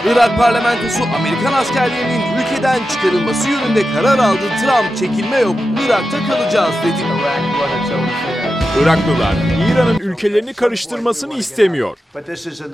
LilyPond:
<<
  \new Staff \with { instrumentName = "Overdriven electric guitar" } { \time 4/4 \key e \major \tempo 4 = 168 <e' e''>4. <fis' fis''>4 <gis' gis''>8 <e' e''>8 <b b'>8 | <cis' cis''>8 <b b'>8 <cis' cis''>8 <e' e''>4. r4 | <d' d''>4. <cis' cis''>8 <d' d''>4. <d' d''>8~ | <d' d''>8 <a a'>4 r2 r8 |
<cis' cis''>4. <dis' dis''>4 <e' e''>8 <cis' cis''>8 <b b'>8~ | <b b'>2. <fis' fis''>8 <e' e''>8~ | <e' e''>8. <e' e''>8. <cis' cis''>4~ <cis' cis''>16 <e' e''>8. <b b'>8 | }
  \new Staff \with { instrumentName = "Distorted electric guitar" } { \clef bass \time 4/4 \key e \major <e gis b>8 <e gis>8 <e gis>8 <e gis b>8 <e gis>8 <e gis>8 <e gis>8 <e gis>8 | <e gis b>8 <e gis>8 <e gis b>8 <e gis>8 <e gis>8 <e gis b>8 <e gis>8 <d a d'>8 | <d a d'>8 <d a>8 <d a>8 <d a d'>8 <d a>8 <d a>8 <d a>8 <d a>8 | <d a d'>8 <d a>8 <d a d'>8 <d a>8 <d a>8 <d a d'>8 <d a>8 <d a>8 |
<e gis b>8 <e gis>8 <e gis>8 <e gis b>8 <e gis>8 <e gis>8 <e gis>8 <e gis>8 | <e gis b>8 <e gis>8 <e gis b>8 <e gis>8 <e gis>8 <e gis b>8 <e gis>8 <e gis>8 | <a, e a>8 <a, e>8 <a, e>8 <a, e a>8 <a, e>8 <a, e>8 <a, e>8 <a, e>8 | }
  \new Staff \with { instrumentName = "Picked electric bass" } { \clef bass \time 4/4 \key e \major r1 | r1 | r1 | r1 |
r1 | r1 | a,,8 a,,8 a,,8 a,,8 a,,8 a,,8 a,,8 a,,8 | }
  \new DrumStaff \with { instrumentName = "Drums" } \drummode { \time 4/4 r4 r4 r4 r4 | r4 r4 r4 r4 | r4 r4 r4 r4 | r4 r4 r4 r4 |
r4 r4 r4 r4 | r4 r4 r4 r4 | <cymc bd>4 <hho sn>8. bd16 <hho bd>8 bd8 <hho sn>4 | }
>>